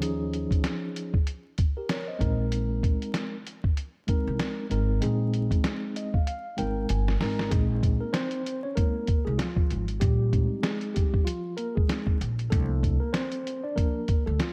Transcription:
0.00 upright bass D#2, tine electric piano F3 C#4 D#4 G#4, closed hi-hat
0.33 closed hi-hat
0.51 kick, closed hi-hat
0.64 snare, closed hi-hat
0.96 closed hi-hat
1.14 kick
1.27 closed hi-hat
1.58 kick, closed hi-hat
1.77 tine electric piano G4 A#4
1.89 tine electric piano A#4 C#5, snare, closed hi-hat
2.08 tine electric piano C5 D#5
2.19 upright bass A#1, tine electric piano G#3 C4 D#4 A#4, kick, closed hi-hat
2.52 closed hi-hat
2.83 kick, closed hi-hat
3.02 closed hi-hat
3.14 snare, closed hi-hat
3.47 closed hi-hat
3.64 kick
3.77 closed hi-hat
4.07 tine electric piano G#3 C4 D#4 A#4, kick, closed hi-hat
4.27 upright bass C2
4.40 snare, closed hi-hat
4.70 upright bass G#1, tine electric piano G#3 C4 D#4 A#4, closed hi-hat
5.01 upright bass A#1, tine electric piano G#3 C4 D#4 G#4, closed hi-hat
5.34 closed hi-hat
5.51 kick, closed hi-hat
5.64 snare, closed hi-hat
5.96 tine electric piano D#5, closed hi-hat
6.14 tine electric piano F5, kick
6.27 tine electric piano F5, closed hi-hat
6.57 upright bass G#1, tine electric piano G#3 C4 D#4 A#4 G5, closed hi-hat
6.89 upright bass G1, tine electric piano G#5, closed hi-hat
7.08 snare
7.20 upright bass G#1, tine electric piano G#3 C4 D#4 A#4 A#5, snare, open hi-hat
7.39 snare
7.50 upright bass A#1, tine electric piano G#3 C4 D#4 G#4, kick, closed hi-hat
7.83 kick, closed hi-hat
8.01 tine electric piano A#3 A#4
8.13 tine electric piano C4 C5, snare, closed hi-hat
8.31 closed hi-hat
8.46 closed hi-hat
8.63 tine electric piano C#4 C#5
8.75 tine electric piano G#3 A#3 C4 D#4 A#4, kick, closed hi-hat
9.07 kick, closed hi-hat
9.25 upright bass C2, tine electric piano G#3 G#4
9.38 tine electric piano F3 F4, snare, closed hi-hat
9.56 kick
9.71 upright bass G#1, closed hi-hat
9.88 closed hi-hat
10.00 upright bass A#1, tine electric piano G3 G4, kick, closed hi-hat
10.33 tine electric piano G#3 C4 D#4, kick, closed hi-hat
10.63 tine electric piano G#3 G#4, snare, closed hi-hat
10.81 closed hi-hat
10.94 tine electric piano G3 G4, kick, closed hi-hat
11.14 kick
11.25 tine electric piano F3 F4, closed hi-hat
11.57 tine electric piano A#3 A#4, closed hi-hat
11.75 tine electric piano G#3 G#4, kick
11.88 tine electric piano G#3 C4 D#4, snare, closed hi-hat
12.07 kick
12.21 upright bass A#1, closed hi-hat
12.39 closed hi-hat
12.50 upright bass C2, tine electric piano F3 A3 A#3 D4 A4, kick, closed hi-hat
12.83 kick, closed hi-hat
13.00 tine electric piano A#3 A#4
13.13 tine electric piano C4 C5, snare, closed hi-hat
13.32 closed hi-hat
13.47 closed hi-hat
13.64 tine electric piano D4 D5
13.76 tine electric piano F3 A#3 D4 A#4, kick, closed hi-hat
14.08 kick, closed hi-hat
14.26 upright bass D2, tine electric piano A3 A4
14.39 tine electric piano F3 F4, snare, closed hi-hat

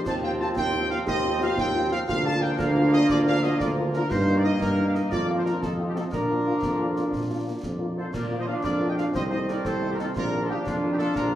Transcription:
0.04 tuba D#2, trombone section F3 C4, euphonium C4, woodwind section F4 C5, trumpet section A5, concert bass drum, snare, crash
0.22 french horn section C4 F4, trumpet section G5
0.39 french horn section C4 F4, trumpet section A5
0.56 tuba D#2, euphonium D#4, trumpet section G5, concert bass drum, snare
0.72 french horn section C4 F4
0.90 french horn section C4 F4, trumpet section F5, snare
1.06 tuba D#2, woodwind section F4 C5, euphonium G4, trumpet section D#5, concert bass drum, snare
1.24 french horn section C4 F4
1.40 french horn section C4 F4, trumpet section F5, snare
1.57 tuba D#2, trumpet section G5, concert bass drum, snare
1.73 french horn section C4 F4
1.90 french horn section C4 F4, trumpet section F5, snare
2.08 tuba D2, trombone section F3 A#3, woodwind section F4 A#4, euphonium F4, trumpet section F5, concert bass drum, snare
2.24 french horn section A#3 D4 F4, trumpet section A5
2.41 french horn section A#3 D4 F4, trumpet section G5
2.58 tuba D2, euphonium D4, woodwind section F4 A#4, trumpet section F5, concert bass drum, snare
2.75 french horn section A#3 D4 F4
2.92 french horn section A#3 D4 F4, trumpet section D#5, snare
3.08 tuba D2, woodwind section F4 A#4, trumpet section D5, concert bass drum, snare
3.26 french horn section A#3 D4 F4, trumpet section F5
3.43 french horn section A#3 D4 F4, trumpet section D#5, snare
3.59 tuba D2, woodwind section F4 A#4, trumpet section D5, concert bass drum, snare
3.78 french horn section A#3 D4 F4
3.93 french horn section A#3 D4 F4, trumpet section A#4, snare
4.10 tuba G2, trombone section D#3 A#3, euphonium D#4, woodwind section D#4 A#4, trumpet section C5, concert bass drum, snare, crash
4.28 french horn section A#3 D#4
4.37 trumpet section D5
4.44 french horn section A#3 D#4, trumpet section D#5
4.61 tuba G2, woodwind section D#4 A#4, trumpet section A#4, concert bass drum, snare
4.78 french horn section A#3 D#4
4.87 trumpet section F5
4.94 french horn section A#3 D#4, trumpet section D#5, snare
5.11 tuba F2, trombone section F3, woodwind section F4 A#4, euphonium F4, trumpet section D5, concert bass drum, snare
5.28 french horn section A#3 D4 F4, trumpet section D5
5.38 trumpet section C5
5.44 french horn section A#3 D4 F4, trumpet section A#4, snare
5.61 tuba F2, euphonium C4, trombone section D#4, woodwind section F4 D#5, trumpet section A4, concert bass drum, snare
5.79 french horn section C4 D#4 F4
5.88 trumpet section G4
5.95 french horn section C4 D#4 F4, trumpet section A4, snare
6.12 tuba A#2, trombone section F3 D4, euphonium D4, woodwind section F4 D5, trumpet section A#4, concert bass drum, snare
6.29 french horn section A#3 D4 F4
6.46 french horn section A#3 D4 F4
6.62 tuba F2, concert bass drum, snare
6.79 french horn section A#3 D4 F4
6.96 french horn section A#3 D4 F4, snare
7.13 tuba A#2, concert bass drum, snare
7.29 french horn section A#3 D4 F4
7.47 french horn section A#3 D4 F4
7.63 tuba F2, concert bass drum, snare
7.79 french horn section A#3 D4 F4
7.96 french horn section A#3 D4 F4, woodwind section A4, trumpet section C5
8.13 tuba A#2, trombone section F3 D4, woodwind section A#4, trumpet section D5, concert bass drum, snare, crash
8.31 french horn section A#3 D4 F4
8.39 woodwind section C5, trumpet section D#5
8.46 french horn section A#3 D4 F4, woodwind section D5, trumpet section F5
8.63 tuba F2, euphonium D4, woodwind section A#4, trumpet section D5, concert bass drum, snare
8.80 french horn section A#3 D4 F4
8.88 woodwind section D#5, trumpet section G5
8.97 french horn section A#3 D4 F4, woodwind section D5, trumpet section F5, snare
9.13 tuba C2, trombone section A3 C4, euphonium C4, woodwind section C5, trumpet section D#5, concert bass drum, snare
9.30 french horn section A3 C4 D#4, woodwind section C5, trumpet section D#5
9.48 french horn section A3 C4 D#4, woodwind section A#4, trumpet section D5, snare
9.65 tuba C2, euphonium C4, woodwind section A4, trumpet section C5, concert bass drum, snare
9.82 french horn section A3 C4 D#4
9.90 woodwind section G4, trumpet section A#4
9.98 french horn section A3 C4 D#4, woodwind section F4, trumpet section A4, snare
10.15 tuba A#1, trombone section A#3 D4, woodwind section F4, trumpet section A#4, concert bass drum, snare, crash
10.33 french horn section A#3 D4 F4
10.41 woodwind section F4, trumpet section A4
10.49 french horn section A#3 D4 F4, woodwind section D#4, trumpet section G4
10.65 tuba F2, woodwind section D4, euphonium D4, trumpet section F4, concert bass drum, snare
10.83 french horn section A#3 D4 F4
10.91 woodwind section D#4, trumpet section G4
10.98 french horn section A#3 D4 F4, woodwind section F4, trumpet section A4, snare
11.15 tuba A#1, woodwind section F4, trumpet section A#4, concert bass drum, snare

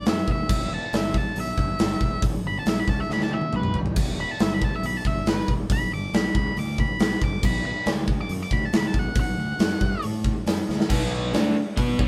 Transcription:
0.06 fingered electric bass F#2, lead electric guitar E5, snare, open hi-hat
0.28 fingered electric bass D#2, lead electric guitar E5, kick
0.49 fingered electric bass E1, kick, crash
0.74 lead electric guitar A5
0.93 fingered electric bass G1, lead electric guitar E5, snare, open hi-hat
1.14 lead electric guitar A5, kick
1.36 fingered electric bass B1, lead electric guitar E5, open hi-hat
1.58 fingered electric bass G1, kick
1.79 fingered electric bass G1, snare, open hi-hat
2.01 fingered electric bass E1, kick
2.22 fingered electric bass E1, kick, open hi-hat
2.44 fingered electric bass G1, lead electric guitar B5
2.59 lead electric guitar A5
2.66 fingered electric bass B1, lead electric guitar E5, snare, open hi-hat
2.80 lead electric guitar B5
2.88 fingered electric bass C#2, lead electric guitar A5, kick
3.00 lead electric guitar E5
3.09 fingered electric bass D2, lead electric guitar B5, snare
3.21 lead electric guitar A5, snare
3.31 lead electric guitar E5, high tom
3.41 high tom
3.53 fingered electric bass B1, lead electric guitar B4, mid tom
3.63 mid tom
3.74 fingered electric bass G1, floor tom
3.86 floor tom
3.96 fingered electric bass E1, kick, open hi-hat, crash
4.20 lead electric guitar B5
4.31 lead electric guitar A5
4.39 fingered electric bass G1, lead electric guitar E5, snare, open hi-hat
4.54 lead electric guitar B5
4.62 lead electric guitar A5, kick
4.75 lead electric guitar E5
4.83 fingered electric bass B1, lead electric guitar B5, open hi-hat
4.97 lead electric guitar A5
5.05 fingered electric bass G1, lead electric guitar E5, kick
5.26 fingered electric bass G1, lead electric guitar B4, snare, open hi-hat
5.48 fingered electric bass E1, kick
5.70 fingered electric bass E1, lead electric guitar B5, kick, open hi-hat
5.91 fingered electric bass G1, lead electric guitar D6
6.13 fingered electric bass B1, lead electric guitar B5, snare, open hi-hat
6.35 fingered electric bass C#2, lead electric guitar B5, kick
6.56 fingered electric bass D2, lead electric guitar D6, open hi-hat
6.78 lead electric guitar B5, kick
7.00 fingered electric bass B1, lead electric guitar B5, snare, open hi-hat
7.22 fingered electric bass G1, lead electric guitar D6, kick
7.43 fingered electric bass B1, lead electric guitar B5, kick, crash
7.66 lead electric guitar B5
7.86 fingered electric bass D2, snare, open hi-hat
8.08 kick
8.21 lead electric guitar D6
8.29 fingered electric bass F#2, open hi-hat
8.43 lead electric guitar D6
8.51 fingered electric bass D2, lead electric guitar B5, kick
8.65 lead electric guitar A5
8.73 fingered electric bass D2, lead electric guitar B5, snare, open hi-hat
8.87 lead electric guitar A5
8.94 fingered electric bass B1, kick
8.99 lead electric guitar F#5
9.15 fingered electric bass B1, kick, open hi-hat
9.20 lead electric guitar F#5
9.37 fingered electric bass D2
9.59 fingered electric bass F#2, snare, open hi-hat
9.81 fingered electric bass G2, kick
10.02 fingered electric bass A2, open hi-hat
10.24 kick
10.46 fingered electric bass F#2, snare, open hi-hat
10.69 fingered electric bass D2, snare
10.80 snare
10.89 fingered electric bass B1, overdriven electric guitar B2 F#3 B3, kick, crash
11.33 fingered electric bass D2, overdriven electric guitar D3 A3 D4, snare, open hi-hat
11.76 fingered electric bass B2, overdriven electric guitar B3 F#4 B4, kick, open hi-hat
11.99 fingered electric bass B1, overdriven electric guitar B2 F#3 B3, kick

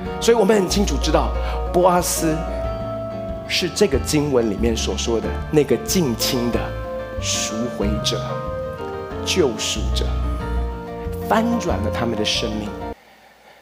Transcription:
Already playing: nylon-string guitar F#3 C#4 F4
0.05 upright bass D#2, nylon-string guitar D#3, cavaquinho F#4 A#4 C#5 D#5, soft synth lead A#4
0.22 upright bass D#3, cavaquinho A#4 C#5 D#5
0.37 muted cavaquinho stroke
0.52 nylon-string guitar F#3 C#4 F4, cavaquinho A#4 C#5 D#5
0.70 upright bass A#1, nylon-string guitar A#2
0.86 cavaquinho A#4 C#5 D#5
1.01 nylon-string guitar F#3 C#4 F4, cavaquinho F#4 A#4 C#5 D#5, soft synth lead C#5
1.17 cavaquinho A#4 C#5 D#5
1.34 upright bass A#1, nylon-string guitar D#3, cavaquinho F#4 A#4 C#5 D#5, soft synth lead C5
1.52 soft synth lead A#4
1.66 nylon-string guitar F#3 C#4 F4, soft synth lead C#5, muted cavaquinho stroke
1.81 cavaquinho A#4 C#5 D#5
1.99 upright bass A#1, nylon-string guitar A#2
2.15 nylon-string guitar F#3 C#4 F4, cavaquinho A#4 C#5 D#5, soft synth lead D#5
2.30 cavaquinho F#4 A#4 C#5 D#5, soft synth lead E5
2.46 nylon-string guitar G3 C#4 F4, cavaquinho A#4 C#5 D#5
2.63 upright bass A1, nylon-string guitar A2, cavaquinho G4 A4 C#5 E5
2.80 upright bass A2, cavaquinho A4 C#5 E5
2.95 muted cavaquinho stroke
3.10 nylon-string guitar G3 C#4 F4, cavaquinho A4 C#5 E5
3.28 upright bass E2, nylon-string guitar E3
3.45 cavaquinho A4 C#5 E5
3.60 nylon-string guitar G3 C#4 F4, cavaquinho G4 A4 C#5 E5
3.75 cavaquinho A4 C#5 E5
3.92 upright bass E2, nylon-string guitar A2, cavaquinho G4 A4 C#5 E5
4.24 nylon-string guitar G3 C#4 F4, muted cavaquinho stroke
4.40 cavaquinho A4 C#5 E5
4.58 upright bass C#2, nylon-string guitar E3
4.74 nylon-string guitar G3 C#4 F4, cavaquinho A4 C#5 E5
4.89 cavaquinho G4 A4 C#5 E5
5.05 nylon-string guitar A3 C4 F4, cavaquinho A4 C#5 E5
5.22 upright bass D2, nylon-string guitar D3, cavaquinho F4 A4 C5 D5, soft synth lead A4
5.39 upright bass D3, cavaquinho A4 C5 D5
5.55 muted cavaquinho stroke
5.70 nylon-string guitar A3 C4 F4, cavaquinho A4 C5 D5
5.87 upright bass A1, nylon-string guitar A2
6.05 cavaquinho A4 C5 D5
6.19 nylon-string guitar A3 C4 F4, cavaquinho F4 A4 C5 D5, soft synth lead C5
6.35 cavaquinho A4 C5 D5
6.52 upright bass A1, nylon-string guitar D3, cavaquinho F4 A4 C5 D5
6.83 nylon-string guitar A3 C4 F4, muted cavaquinho stroke
6.99 cavaquinho A4 C5 D5
7.17 upright bass G2, nylon-string guitar A2, soft synth lead D5
7.33 nylon-string guitar A3 C4 F4, cavaquinho A4 C5 D5
7.48 cavaquinho F4 A4 C5 D5
7.63 nylon-string guitar D#3 A#3, cavaquinho A4 C5 D5
7.81 upright bass C2, nylon-string guitar C3, cavaquinho D#4 A#4 C5 D#5, soft synth lead D#5
7.97 upright bass C3, cavaquinho A#4 C5 D#5
8.13 muted cavaquinho stroke
8.28 nylon-string guitar D#3 A#3, cavaquinho A#4 C5 D#5, soft synth lead C5
8.46 upright bass E2, nylon-string guitar G2
8.63 cavaquinho A#4 C5 D#5
8.77 nylon-string guitar D#3 A#3 D4, cavaquinho D#4 A#4 C5 D#5, soft synth lead G4
8.93 cavaquinho A#4 C5 D#5
9.10 upright bass F2, nylon-string guitar F2 D#3 A3 C#4, cavaquinho F4 A4 C#5 D#5, soft synth lead A4
9.42 nylon-string guitar D#3 A3 C#4, muted cavaquinho stroke
9.57 cavaquinho A4 C#5 D#5
9.75 upright bass B1, nylon-string guitar F2
9.91 nylon-string guitar D#3 A3 C#4, cavaquinho A4 C#5 D#5
10.06 cavaquinho F4 A4 C#5 D#5
10.22 nylon-string guitar F3 D4, cavaquinho A4 C#5 D#5
10.39 upright bass A#1, nylon-string guitar A#2, cavaquinho A4 D5 F5 A#5, soft synth lead A#4
10.56 upright bass A#2, cavaquinho D5 F5 A#5
10.71 nylon-string guitar F3 D4, muted cavaquinho stroke
10.87 cavaquinho D5 F5 A#5
11.05 upright bass F2, nylon-string guitar F2
11.21 nylon-string guitar F3 A3 D4, cavaquinho D5 F5 A#5
11.36 cavaquinho A4 D5 F5 A#5, soft synth lead C5
11.51 nylon-string guitar F3 A3 D4, cavaquinho D5 F5 A#5
11.69 upright bass F2, nylon-string guitar A#2 F3 A3 D4, cavaquinho D5 F5 A#5
12.01 nylon-string guitar F3 A3 D4, muted cavaquinho stroke
12.16 cavaquinho D5 F5 A#5
12.34 upright bass A#1, nylon-string guitar F2, soft synth lead D5
12.51 nylon-string guitar F3 A3 D4, cavaquinho D5 F5 A#5
12.65 cavaquinho A4 D5 F5 A#5, soft synth lead A#4
12.81 nylon-string guitar F3 A3 D4, cavaquinho D5 F5 A#5

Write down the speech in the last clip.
所以我们很清楚知道，波阿斯。是这个经文里面所说的那个近亲的赎回者、救赎者，翻转了他们的生命。